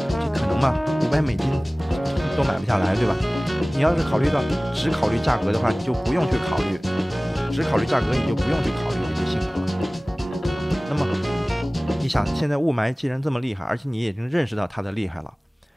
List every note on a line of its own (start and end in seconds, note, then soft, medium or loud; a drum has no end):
0.00 0.25 F#3 medium
0.00 0.13 A#3 soft
0.00 0.25 A#3 medium
0.00 0.26 C#4 medium
0.00 0.26 D#4 loud
0.00 0.12 F4 medium
0.09 0.48 D#2 loud
0.09 0.27 F#3 medium
0.09 0.29 A#3 loud
0.09 kick medium
0.09 closed hi-hat medium
0.09 shekere medium
0.24 0.37 G#3 medium
0.24 closed hi-hat soft
0.35 0.52 F#3 medium
0.35 0.52 A#3 medium
0.35 0.52 C#4 medium
0.35 0.53 F4 medium
0.35 snare medium
0.35 closed hi-hat medium
0.35 high conga medium
0.35 claves medium
0.35 shekere medium
0.39 0.66 C#4 medium
0.49 0.74 D#2 medium
0.49 0.67 F3 medium
0.49 0.70 F#3 medium
0.49 0.70 A#3 medium
0.49 0.70 C#4 medium
0.49 0.71 F4 medium
0.49 snare soft
0.49 shekere soft
0.61 1.13 D#4 loud
0.61 closed hi-hat medium
0.61 shekere medium
0.75 kick medium
0.75 claves medium
0.86 1.01 D#3 medium
0.86 1.01 F#3 medium
0.86 1.05 F#3 medium
0.86 1.16 F#3 medium
0.86 1.16 A#3 medium
0.86 1.01 C#4 medium
0.86 1.16 C#4 medium
0.86 1.00 F4 medium
0.86 1.16 F4 medium
0.86 snare soft
0.86 closed hi-hat soft
0.86 low conga medium
0.86 shekere soft
1.01 1.16 A#3 soft
1.01 1.16 C#4 soft
1.01 1.16 F4 medium
1.01 snare medium
1.01 closed hi-hat soft
1.01 high conga medium
1.01 shekere medium
1.12 1.51 C#2 loud
1.12 1.31 G#3 medium
1.12 kick medium
1.12 closed hi-hat medium
1.12 claves medium
1.12 shekere medium
1.26 kick medium
1.26 shekere medium
1.39 1.56 F#3 medium
1.39 1.61 F#3 medium
1.39 1.61 A#3 medium
1.39 1.61 C#4 medium
1.39 1.56 C#4 medium
1.39 1.56 F4 medium
1.39 1.61 G#4 loud
1.39 muted clean electric guitar stroke medium
1.39 snare medium
1.39 closed hi-hat medium
1.39 high conga medium
1.52 1.93 D#2 medium
1.52 1.71 F#3 medium
1.52 closed hi-hat soft
1.52 claves medium
1.52 shekere soft
1.65 closed hi-hat medium
1.65 shekere medium
1.79 2.07 F#3 loud
1.79 2.07 A#3 medium
1.79 2.07 C#4 medium
1.79 2.07 F#4 loud
1.79 snare soft
1.79 high conga medium
1.91 2.15 C#3 loud
1.91 2.09 F3 medium
1.91 2.05 F#3 medium
1.91 2.05 A#3 medium
1.91 2.05 C#4 medium
1.91 2.04 F4 medium
1.91 kick medium
1.91 closed hi-hat soft
1.91 claves medium
1.91 shekere soft
2.05 2.16 A#3 soft
2.05 2.17 C#4 medium
2.05 2.16 F4 medium
2.05 snare soft
2.05 closed hi-hat soft
2.05 low conga loud
2.05 shekere medium
2.17 2.30 D#2 loud
2.17 2.42 D#3 medium
2.17 2.26 F3 medium
2.17 2.33 F#3 medium
2.17 2.34 A#3 medium
2.17 2.34 C#4 medium
2.17 2.42 D#4 loud
2.17 2.34 F4 medium
2.17 kick medium
2.17 crash medium
2.17 high conga soft
2.17 low conga medium
2.17 shekere loud
2.30 2.42 D#2 medium
2.30 2.49 F#3 medium
2.30 closed hi-hat soft
2.30 shekere soft
2.43 2.57 C#3 medium
2.43 2.59 F#3 medium
2.43 2.59 A#3 medium
2.43 2.60 C#4 medium
2.43 2.56 C#4 medium
2.43 2.60 F4 medium
2.43 kick medium
2.43 snare medium
2.43 closed hi-hat soft
2.43 high conga medium
2.43 claves medium
2.43 shekere medium
2.57 muted fingered electric bass stroke soft
2.57 closed hi-hat soft
2.57 shekere soft
2.69 2.93 F#2 medium
2.69 2.93 D#3 medium
2.69 2.83 F#3 medium
2.69 2.82 A#3 medium
2.69 2.82 C#4 medium
2.69 2.93 D#4 medium
2.69 2.81 F4 medium
2.69 closed hi-hat medium
2.69 shekere medium
2.82 3.00 D#3 medium
2.82 2.94 A#3 soft
2.82 2.94 C#4 soft
2.82 2.94 F4 medium
2.82 snare medium
2.82 claves medium
2.82 shekere soft
2.94 3.19 A#1 medium
2.94 3.11 F#3 medium
2.94 3.31 F#3 medium
2.94 3.20 F#3 medium
2.94 3.31 A#3 medium
2.94 3.12 A#3 medium
2.94 3.31 C#4 medium
2.94 3.12 C#4 medium
2.94 3.31 F4 medium
2.94 3.12 F4 medium
2.94 3.20 F#4 loud
2.94 snare soft
2.94 open hi-hat medium
2.94 shekere medium
3.10 high conga medium
3.10 shekere soft
3.20 3.45 A#1 loud
3.20 3.46 G#3 medium
3.20 3.45 G#4 loud
3.20 kick medium
3.20 closed hi-hat medium
3.20 claves medium
3.20 shekere medium
3.35 3.52 C#3 medium
3.35 shekere soft
3.46 3.71 D#2 medium
3.46 3.63 F#3 medium
3.46 3.60 F#3 medium
3.46 3.63 A#3 medium
3.46 3.63 C#4 medium
3.46 3.64 F4 medium
3.46 3.60 F#4 loud
3.46 snare soft
3.46 closed hi-hat medium
3.46 high conga medium
3.46 shekere medium
3.60 3.78 F3 medium
3.60 3.73 F#3 medium
3.60 3.73 A#3 medium
3.60 3.74 C#4 medium
3.60 3.74 F4 medium
3.60 snare medium
3.60 low conga medium
3.60 claves medium
3.60 shekere soft
3.72 3.98 D#3 medium
3.72 3.97 D#4 medium
3.72 closed hi-hat medium
3.72 high conga medium
3.72 shekere medium
3.86 4.11 D#2 medium
3.86 3.93 F#3 medium
3.86 3.93 A#3 medium
3.86 3.94 C#4 medium
3.86 3.94 F4 medium
3.86 kick medium
3.86 closed hi-hat soft
3.86 high conga medium
3.86 shekere soft
3.98 4.23 C#3 medium
3.98 4.55 F#3 medium
3.98 4.15 F#3 medium
3.98 4.55 A#3 medium
3.98 4.15 A#3 medium
3.98 4.55 C#4 medium
3.98 4.23 C#4 medium
3.98 4.15 C#4 medium
3.98 4.16 F4 medium
3.98 4.55 F#4 medium
3.98 kick medium
3.98 snare soft
3.98 closed hi-hat medium
3.98 claves medium
3.98 shekere medium
4.12 4.23 C#3 medium
4.12 4.20 F#3 medium
4.12 high conga medium
4.12 shekere soft
4.24 4.37 F#2 loud
4.24 4.52 D#3 medium
4.24 4.34 F3 medium
4.24 4.52 D#4 loud
4.24 kick medium
4.24 closed hi-hat medium
4.24 high conga soft
4.24 low conga medium
4.24 shekere medium
4.38 4.49 D#2 medium
4.38 4.56 F#3 medium
4.38 snare soft
4.38 closed hi-hat soft
4.38 shekere soft
4.50 4.88 A#1 medium
4.50 4.79 C#3 medium
4.50 4.67 F#3 medium
4.50 4.67 A#3 medium
4.50 4.79 C#4 medium
4.50 4.67 C#4 medium
4.50 4.68 F4 medium
4.50 kick medium
4.50 snare medium
4.50 closed hi-hat medium
4.50 high conga loud
4.50 claves medium
4.50 shekere medium
4.65 shekere soft
4.76 5.80 D#3 medium
4.76 4.91 F#3 medium
4.76 4.91 A#3 medium
4.76 4.90 C#4 medium
4.76 5.80 D#4 medium
4.76 muted clean electric guitar stroke medium
4.76 closed hi-hat medium
4.76 high conga soft
4.76 shekere loud
4.89 5.25 D#2 medium
4.89 5.07 D#3 medium
4.89 5.02 A#3 soft
4.89 5.02 C#4 soft
4.89 5.02 F4 medium
4.89 snare medium
4.89 closed hi-hat soft
4.89 claves medium
4.89 shekere soft
5.02 5.38 F#3 medium
5.02 5.19 F#3 medium
5.02 5.38 A#3 medium
5.02 5.19 A#3 medium
5.02 5.38 C#4 medium
5.02 5.19 F4 medium
5.02 5.38 G#4 medium
5.02 open hi-hat medium
5.02 shekere medium
5.16 closed hi-hat soft
5.16 shekere soft
5.27 5.39 F#3 loud
5.27 kick medium
5.27 closed hi-hat medium
5.27 claves medium
5.27 shekere loud
5.42 5.66 F#2 medium
5.42 5.60 C#3 medium
5.42 closed hi-hat soft
5.42 shekere soft
5.54 5.82 D#3 loud
5.54 5.70 F#3 medium
5.54 5.71 A#3 medium
5.54 5.71 C#4 medium
5.54 5.71 F4 medium
5.54 snare soft
5.54 closed hi-hat medium
5.54 high conga medium
5.54 shekere medium
5.67 5.86 F3 medium
5.67 5.80 F#3 medium
5.67 5.81 A#3 medium
5.67 5.81 C#4 medium
5.67 5.81 F4 loud
5.67 snare medium
5.67 low conga medium
5.67 claves medium
5.67 shekere soft
5.79 6.83 F#3 medium
5.79 closed hi-hat medium
5.79 high conga medium
5.79 shekere medium
5.93 6.00 F#3 medium
5.93 6.00 A#3 medium
5.93 6.00 C#4 medium
5.93 6.00 F4 loud
5.93 kick medium
5.93 shekere soft
6.05 6.22 F#3 medium
6.05 6.62 F#3 medium
6.05 6.22 A#3 medium
6.05 6.62 A#3 medium
6.05 6.22 C#4 medium
6.05 6.62 C#4 medium
6.05 6.22 F4 medium
6.05 6.62 F#4 medium
6.05 kick medium
6.05 closed hi-hat medium
6.05 high conga soft
6.05 claves medium
6.05 shekere medium
6.19 6.27 F#3 medium
6.19 muted fingered electric bass stroke soft
6.19 snare soft
6.19 closed hi-hat soft
6.19 high conga medium
6.19 shekere soft
6.31 6.45 D#2 loud
6.31 6.41 F3 medium
6.31 6.57 F#3 medium
6.31 6.57 F#4 loud
6.31 kick medium
6.31 closed hi-hat medium
6.31 high conga soft
6.31 low conga medium
6.31 shekere loud
6.45 6.57 D#2 medium
6.45 6.63 F#3 medium
6.45 snare soft
6.45 closed hi-hat soft
6.45 shekere soft
6.57 6.74 F#3 medium
6.57 6.70 G#3 medium
6.57 6.74 A#3 medium
6.57 6.74 C#4 medium
6.57 6.74 F4 medium
6.57 6.70 G#4 loud
6.57 kick medium
6.57 snare medium
6.57 closed hi-hat medium
6.57 high conga loud
6.57 claves medium
6.57 shekere medium
6.72 muted fingered electric bass stroke soft
6.72 closed hi-hat soft
6.72 shekere soft
6.84 7.08 F#2 loud
6.84 7.00 F#3 medium
6.84 7.08 F#3 medium
6.84 7.00 A#3 medium
6.84 7.00 C#4 medium
6.84 7.00 F4 medium
6.84 7.08 F#4 loud
6.84 snare soft
6.84 closed hi-hat medium
6.84 shekere medium
6.97 7.15 D#3 medium
6.97 snare medium
6.97 claves medium
6.97 shekere soft
7.09 7.34 A#1 loud
7.09 7.34 D#3 medium
7.09 7.25 F#3 medium
7.09 7.45 F#3 medium
7.09 7.26 A#3 medium
7.09 7.45 A#3 medium
7.09 7.26 C#4 medium
7.09 7.45 C#4 medium
7.09 7.34 D#4 loud
7.09 7.26 F4 medium
7.09 7.46 G#4 medium
7.09 snare soft
7.09 open hi-hat medium
7.09 shekere medium
7.24 high conga medium
7.24 shekere soft
7.35 7.60 A#1 loud
7.35 7.48 C#3 medium
7.35 7.48 C#4 loud
7.35 kick medium
7.35 closed hi-hat medium
7.35 claves medium
7.35 shekere medium
7.49 7.67 C#3 medium
7.49 shekere soft
7.60 7.85 D#2 medium
7.60 7.75 D#3 medium
7.60 7.77 F#3 medium
7.60 7.77 A#3 medium
7.60 7.78 C#4 medium
7.60 7.74 D#4 medium
7.60 7.78 F4 medium
7.60 closed hi-hat medium
7.60 high conga medium
7.60 shekere medium
7.75 7.93 F3 medium
7.75 7.88 F#3 medium
7.75 7.88 A#3 medium
7.75 7.88 C#4 medium
7.75 7.88 F#4 medium
7.75 snare medium
7.75 low conga medium
7.75 claves medium
7.75 shekere soft
7.87 8.12 F#3 medium
7.87 8.12 F#4 loud
7.87 closed hi-hat medium
7.87 high conga medium
7.87 shekere medium
8.01 8.26 D#2 medium
8.01 8.08 F#3 medium
8.01 8.08 A#3 medium
8.01 8.08 C#4 medium
8.01 8.08 G#4 medium
8.01 kick medium
8.01 closed hi-hat soft
8.01 high conga medium
8.01 shekere soft
8.12 8.29 F#3 medium
8.12 8.70 F#3 medium
8.12 8.26 G#3 medium
8.12 8.29 A#3 medium
8.12 8.70 A#3 medium
8.12 8.29 C#4 medium
8.12 8.70 C#4 medium
8.12 8.30 F4 medium
8.12 8.70 F4 medium
8.12 8.26 G#4 medium
8.12 kick medium
8.12 closed hi-hat medium
8.12 high conga soft
8.12 claves medium
8.12 shekere medium
8.26 8.37 C#3 medium
8.26 8.35 F#3 medium
8.26 high conga medium
8.26 shekere soft
8.38 8.52 F#2 loud
8.38 8.48 F3 medium
8.38 8.69 F#3 medium
8.38 8.69 F#4 loud
8.38 kick medium
8.38 closed hi-hat medium
8.38 high conga soft
8.38 low conga medium
8.38 shekere loud
8.52 8.64 D#2 medium
8.52 8.70 F#3 medium
8.52 kick medium
8.52 snare soft
8.52 closed hi-hat soft
8.52 shekere soft
8.63 9.02 A#1 loud
8.63 8.81 F#3 medium
8.63 8.94 G#3 medium
8.63 8.81 A#3 medium
8.63 8.81 C#4 medium
8.63 8.81 F4 medium
8.63 8.95 G#4 loud
8.63 kick medium
8.63 snare medium
8.63 closed hi-hat medium
8.63 high conga loud
8.63 claves medium
8.63 shekere medium
8.78 shekere soft
8.90 9.06 F#3 medium
8.90 9.95 F#3 medium
8.90 9.07 A#3 medium
8.90 9.07 C#4 medium
8.90 9.07 F4 medium
8.90 9.95 F#4 medium
8.90 closed hi-hat medium
8.90 high conga soft
8.90 shekere medium
9.03 9.40 D#2 medium
9.03 9.22 D#3 medium
9.03 closed hi-hat soft
9.03 claves medium
9.03 shekere soft
9.16 9.32 F#3 medium
9.16 9.52 F#3 medium
9.16 9.33 A#3 medium
9.16 9.52 A#3 medium
9.16 9.33 C#4 medium
9.16 9.52 C#4 medium
9.16 9.33 F4 medium
9.16 9.53 F5 medium
9.16 snare soft
9.16 open hi-hat medium
9.16 shekere medium
9.30 closed hi-hat soft
9.30 high conga medium
9.30 shekere soft
9.41 kick medium
9.41 closed hi-hat medium
9.41 claves medium
9.41 shekere medium
9.55 9.80 F#2 medium
9.55 9.73 C#3 medium
9.55 closed hi-hat soft
9.55 shekere soft
9.67 9.84 F#3 medium
9.67 9.84 A#3 medium
9.67 9.84 C#4 medium
9.67 9.85 F4 medium
9.67 9.92 F#5 medium
9.67 snare soft
9.67 closed hi-hat medium
9.67 high conga medium
9.67 shekere medium
9.80 9.99 F3 medium
9.80 9.95 F#3 medium
9.80 9.95 A#3 medium
9.80 9.95 C#4 medium
9.80 9.95 F4 medium
9.80 snare medium
9.80 low conga medium
9.80 claves medium
9.80 shekere soft
9.93 10.42 C#5 medium
9.93 closed hi-hat medium
9.93 high conga medium
9.93 shekere medium
10.07 10.14 F#3 medium
10.07 10.14 A#3 medium
10.07 10.14 C#4 medium
10.07 10.14 F#4 loud
10.07 kick medium
10.07 high conga medium
10.07 shekere soft
10.18 10.75 F#3 medium
10.18 10.36 F#3 medium
10.18 10.75 A#3 medium
10.18 10.36 A#3 medium
10.18 10.75 C#4 medium
10.18 10.36 C#4 medium
10.18 10.75 F4 loud
10.18 10.36 F4 medium
10.18 kick medium
10.18 closed hi-hat medium
10.18 claves medium
10.18 shekere medium
10.33 10.41 F#3 medium
10.33 muted fingered electric bass stroke soft
10.33 closed hi-hat soft
10.33 high conga medium
10.33 shekere soft
10.43 10.58 D#2 loud
10.43 10.54 F3 medium
10.43 kick medium
10.43 closed hi-hat medium
10.43 high conga soft
10.43 low conga medium
10.43 shekere medium
10.48 10.74 F#3 medium
10.48 10.75 F#4 loud
10.58 10.70 D#2 medium
10.58 10.76 F#3 medium
10.58 closed hi-hat soft
10.58 shekere soft
10.70 10.98 D#3 medium
10.70 10.87 F#3 medium
10.70 10.88 A#3 medium
10.70 10.88 C#4 medium
10.70 10.98 D#4 medium
10.70 10.88 F4 medium
10.70 kick medium
10.70 snare medium
10.70 closed hi-hat medium
10.70 high conga medium
10.70 claves medium
10.70 shekere medium
10.85 muted fingered electric bass stroke soft
10.85 closed hi-hat soft
10.85 shekere soft
10.96 11.21 F#2 medium
10.96 11.13 F#3 medium
10.96 11.22 F#3 medium
10.96 11.14 A#3 medium
10.96 11.14 C#4 medium
10.96 11.14 F4 medium
10.96 11.22 F#4 medium
10.96 closed hi-hat medium
10.96 high conga soft
10.96 shekere medium
11.10 muted clean electric guitar stroke medium
11.10 snare medium
11.10 claves medium
11.10 shekere soft
11.23 11.47 A#1 loud
11.23 11.39 F#3 medium
11.23 11.59 F#3 medium
11.23 11.47 G#3 medium
11.23 11.39 A#3 medium
11.23 11.59 A#3 medium
11.23 11.59 C#4 medium
11.23 11.40 C#4 medium
11.23 11.59 F4 medium
11.23 11.47 G#4 medium
11.23 muted clean electric guitar stroke medium
11.23 open hi-hat medium
11.23 shekere medium
11.37 high conga medium
11.37 shekere soft
11.48 11.73 A#1 medium
11.48 11.61 A#3 medium
11.48 11.61 A#4 loud
11.48 kick medium
11.48 closed hi-hat medium
11.48 claves medium
11.48 shekere medium
11.62 11.80 C#3 medium
11.62 shekere soft
11.74 11.99 D#2 medium
11.74 11.91 F#3 medium
11.74 11.91 A#3 medium
11.74 11.92 C#4 medium
11.74 11.92 F4 medium
11.74 snare soft
11.74 closed hi-hat medium
11.74 high conga medium
11.74 shekere medium
11.88 12.06 F3 medium
11.88 12.02 F#3 loud
11.88 12.02 A#3 medium
11.88 12.01 C#4 medium
11.88 12.02 F4 loud
11.88 snare medium
11.88 low conga medium
11.88 claves medium
11.88 shekere soft
12.00 closed hi-hat medium
12.00 high conga medium
12.00 shekere medium
12.14 12.39 D#2 medium
12.14 12.20 F#3 medium
12.14 12.20 A#3 medium
12.14 12.20 C#4 medium
12.14 12.20 F4 loud
12.14 kick medium
12.14 closed hi-hat soft
12.14 shekere soft
12.26 12.45 F#3 medium
12.26 12.43 F#3 medium
12.26 12.45 A#3 medium
12.26 12.43 A#3 medium
12.26 12.45 C#4 medium
12.26 12.43 C#4 medium
12.26 12.45 F4 loud
12.26 12.43 F4 medium
12.26 kick medium
12.26 closed hi-hat medium
12.26 high conga soft
12.26 claves medium
12.26 shekere medium
12.40 12.45 C#3 loud
12.40 12.45 F#3 medium
12.40 high conga medium
12.40 shekere soft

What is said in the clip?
这可能吗？五百美金都都买不下来，对吧？你要是考虑到只考虑价格的话，你就不用去考虑。只考虑价格，你就不用去考虑这些性能了，啊，那么你想，现在雾霾既然这么厉害，而且你已经认识到它的厉害了，